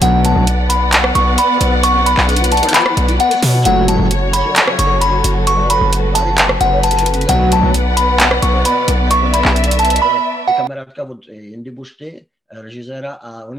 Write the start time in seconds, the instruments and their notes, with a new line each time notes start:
0.02 808-style bass B1, analog polysynth D2 B2 F#3, string section B3 B4 D5 F#5, synth bell F#5, closed hi-hat
0.25 synth bell A5, closed hi-hat
0.36 808-style bass B1
0.47 closed hi-hat
0.70 synth bell B5, closed hi-hat
0.93 clap, closed hi-hat
1.04 cross-stick
1.15 808-style bass B1, synth bell C#6, closed hi-hat
1.38 synth bell B5, closed hi-hat
1.61 808-style bass B1, closed hi-hat
1.83 synth bell C#6, closed hi-hat
2.06 synth bell B5, closed hi-hat
2.17 808-style bass B1, clap
2.29 closed hi-hat
2.36 closed hi-hat
2.44 closed hi-hat
2.52 synth bell A5, closed hi-hat
2.57 closed hi-hat
2.63 closed hi-hat
2.69 closed hi-hat
2.74 synth bell B5, clap, closed hi-hat
2.86 cross-stick
2.97 808-style bass B1, closed hi-hat
3.09 closed hi-hat
3.20 synth bell F#5, closed hi-hat
3.31 closed hi-hat
3.43 808-style bass B2, open hi-hat
3.65 808-style bass F#1, analog polysynth C#2 A2 F#3, string section F#3 F#4 A4 C#5, synth bell F#5, closed hi-hat
3.88 synth bell A5, closed hi-hat
3.99 808-style bass F#1
4.11 closed hi-hat
4.33 synth bell B5, closed hi-hat
4.56 clap, closed hi-hat
4.68 cross-stick
4.79 808-style bass F#1, synth bell C#6, closed hi-hat
5.01 synth bell B5, closed hi-hat
5.24 808-style bass F#1, closed hi-hat
5.47 string section B4, synth bell C#6, closed hi-hat
5.70 synth bell B5, closed hi-hat
5.81 808-style bass F#1
5.93 closed hi-hat
6.15 synth bell A5, closed hi-hat
6.38 clap, closed hi-hat
6.49 cross-stick
6.61 808-style bass F#1, synth bell F#5, closed hi-hat
6.83 synth bell A5, closed hi-hat
6.91 closed hi-hat
6.99 closed hi-hat
7.06 closed hi-hat, open hi-hat
7.14 closed hi-hat
7.21 closed hi-hat
7.29 808-style bass B1, analog polysynth D2 B2 F#3, string section B3 D5 F#5, synth bell F#5, closed hi-hat
7.52 synth bell A5, closed hi-hat
7.63 808-style bass B1
7.74 closed hi-hat
7.97 synth bell B5, closed hi-hat
8.20 clap, closed hi-hat
8.31 cross-stick
8.42 808-style bass B1, synth bell C#6, closed hi-hat
8.65 synth bell B5, closed hi-hat
8.88 808-style bass B1, closed hi-hat
9.11 string section E5, synth bell C#6, closed hi-hat
9.34 synth bell B5, closed hi-hat
9.45 808-style bass B1, clap
9.56 closed hi-hat
9.64 closed hi-hat
9.71 closed hi-hat
9.79 synth bell A5, closed hi-hat
9.85 closed hi-hat
9.90 closed hi-hat
9.96 closed hi-hat
10.02 synth bell B5
10.48 synth bell F#5